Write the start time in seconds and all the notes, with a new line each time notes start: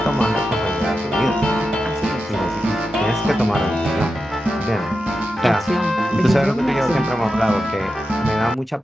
Already playing: A1 A4
0.05 high conga
0.20 A1 D4 F4 A4, high conga, short guiro
0.36 G4, short guiro
0.52 D2 A4, cowbell, long guiro
0.66 A4
0.81 F2 D4 F4 G4, high conga, short guiro
0.97 short guiro
1.12 A1 D4 F4 G4 A4, cowbell, long guiro
1.27 F4, high conga
1.42 A1 D4 F4 A4, high conga, low conga, short guiro
1.58 short guiro
1.73 D2 A4, cowbell, long guiro
2.03 F2 D4 F4 A4, high conga, short guiro
2.19 short guiro
2.33 A1 D4 F4 A4, cowbell, long guiro
2.64 A1 D4 F4 A4, high conga, short guiro
2.78 short guiro
2.93 A1 G4, cowbell, long guiro
3.24 C#2 C#4 E4 A4, high conga, short guiro
3.39 high conga, short guiro
3.43 F4
3.54 E2 C#4 E4 G4 A4, cowbell, low conga, long guiro
3.70 E4
3.85 E2 C#4 E4 G4, low conga, short guiro
4.00 low conga, short guiro
4.15 D2, long guiro
4.30 D4 F4 A4
4.46 D4 F4 G4 A4, high conga, short guiro
4.61 short guiro
4.76 F2 D4 F4 A4, long guiro
4.91 high conga
5.06 A1 D4 F4 A4, high conga, short guiro
5.21 short guiro
5.37 F2 A4, long guiro
5.52 C4 F4 A4
5.67 C4 F4 A4 C5, high conga, short guiro
5.82 short guiro
5.97 A2 C4 F4 A4, long guiro
6.13 high conga
6.27 C2 C4 F4 A4, high conga, low conga, short guiro
6.43 short guiro
6.58 A1, long guiro
6.73 C#4 E4 A4
6.88 C#4 E4 G4 A4, high conga, short guiro
7.04 short guiro
7.19 C#2 C#4 E4 A4, long guiro
7.34 high conga
7.49 E2 C#4 E4 A4, high conga, short guiro
7.65 short guiro
7.79 D2 F4, long guiro
7.95 D4 F4 G4 A4
8.10 D4 F4 A4, high conga, short guiro
8.25 low conga, short guiro
8.40 F2 D4 F4 G4, long guiro